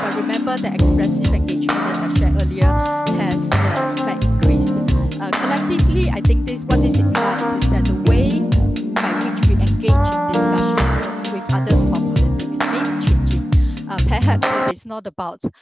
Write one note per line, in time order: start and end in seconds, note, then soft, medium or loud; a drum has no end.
0.00 0.74 D#3 medium
0.00 0.74 G3 medium
0.00 0.75 A#3 medium
0.00 0.75 C4 medium
0.00 0.75 D4 medium
0.11 closed hi-hat soft
0.34 closed hi-hat loud
0.57 closed hi-hat medium
0.78 0.95 D2 medium
0.78 3.01 D3 medium
0.78 3.01 F3 medium
0.78 3.02 A3 medium
0.78 3.02 C4 medium
0.78 3.03 D4 medium
0.78 kick loud
0.78 closed hi-hat medium
1.03 closed hi-hat soft
1.25 1.40 D2 loud
1.25 kick medium
1.25 closed hi-hat loud
1.49 closed hi-hat medium
1.70 clap loud
1.70 closed hi-hat medium
1.94 closed hi-hat soft
2.16 2.46 D2 medium
2.16 kick loud
2.16 closed hi-hat medium
2.39 closed hi-hat medium
2.61 2.76 A1 medium
2.61 3.16 D4 medium
2.61 kick loud
2.61 closed hi-hat medium
2.85 closed hi-hat soft
3.05 4.37 D3 medium
3.05 4.38 F3 medium
3.05 4.38 A3 medium
3.05 4.38 C4 medium
3.05 4.39 D4 medium
3.05 closed hi-hat loud
3.31 muted fretless electric bass stroke soft
3.31 closed hi-hat medium
3.52 3.67 G2 medium
3.52 clap loud
3.52 closed hi-hat medium
3.76 3.90 C4 medium
3.76 closed hi-hat soft
3.97 4.13 C4 medium
3.97 closed hi-hat loud
4.21 4.35 A1 medium
4.21 closed hi-hat medium
4.42 4.58 C2 loud
4.42 6.64 D#3 medium
4.42 6.65 G3 medium
4.42 6.65 A#3 medium
4.42 6.66 C4 medium
4.42 6.66 D4 medium
4.42 kick loud
4.42 closed hi-hat medium
4.67 closed hi-hat soft
4.88 5.04 C2 loud
4.88 kick medium
4.88 closed hi-hat loud
5.12 closed hi-hat medium
5.34 clap loud
5.34 closed hi-hat medium
5.57 closed hi-hat soft
5.79 6.09 C2 medium
5.79 kick loud
5.79 closed hi-hat loud
6.03 closed hi-hat medium
6.25 kick loud
6.25 closed hi-hat medium
6.48 closed hi-hat soft
6.69 6.85 C2 medium
6.69 8.01 D#3 medium
6.69 8.01 G3 medium
6.69 8.01 A#3 medium
6.69 8.02 C4 medium
6.69 8.02 D4 medium
6.69 closed hi-hat medium
6.94 7.08 G2 medium
6.94 closed hi-hat medium
7.16 7.31 A#3 medium
7.16 clap loud
7.16 closed hi-hat medium
7.39 7.54 A#3 medium
7.39 closed hi-hat soft
7.62 7.91 A#1 medium
7.62 closed hi-hat loud
7.85 closed hi-hat medium
8.05 8.22 G1 loud
8.05 10.28 F3 medium
8.05 10.28 G3 medium
8.05 10.29 A3 medium
8.05 10.29 A#3 medium
8.05 10.29 D4 loud
8.05 kick loud
8.05 closed hi-hat medium
8.30 closed hi-hat soft
8.52 8.67 G1 loud
8.52 kick medium
8.52 closed hi-hat medium
8.76 closed hi-hat medium
8.98 clap loud
8.98 closed hi-hat medium
9.21 closed hi-hat soft
9.43 9.73 G1 medium
9.43 kick loud
9.43 closed hi-hat loud
9.67 closed hi-hat medium
9.88 10.04 G2 medium
9.88 10.34 D4 medium
9.88 kick loud
9.88 closed hi-hat medium
10.12 closed hi-hat soft
10.33 11.22 F3 medium
10.33 11.22 G3 medium
10.33 11.22 A#3 medium
10.33 10.89 A#3 medium
10.33 11.23 D4 medium
10.33 11.22 A4 medium
10.33 closed hi-hat medium
10.58 muted fretless electric bass stroke soft
10.58 closed hi-hat medium
10.79 10.95 C2 medium
10.79 clap loud
10.79 closed hi-hat medium
11.03 closed hi-hat soft
11.24 closed hi-hat loud
11.49 11.63 C3 medium
11.49 closed hi-hat medium
11.69 11.86 C2 loud
11.69 13.92 D#3 medium
11.69 13.92 G3 medium
11.69 13.93 A#3 medium
11.69 13.93 C4 medium
11.69 13.93 D4 loud
11.69 kick loud
11.69 closed hi-hat medium
11.95 closed hi-hat soft
12.16 12.31 C2 loud
12.16 kick medium
12.16 closed hi-hat medium
12.39 closed hi-hat medium
12.61 clap loud
12.61 closed hi-hat medium
12.85 closed hi-hat soft
13.07 13.37 C2 medium
13.07 kick loud
13.07 closed hi-hat medium
13.31 closed hi-hat medium
13.52 kick loud
13.52 closed hi-hat medium
13.77 closed hi-hat soft
13.98 14.13 C2 medium
13.98 closed hi-hat loud
14.21 14.35 G2 medium
14.21 closed hi-hat medium
14.42 14.71 C4 medium
14.42 clap loud
14.42 closed hi-hat medium
14.68 closed hi-hat soft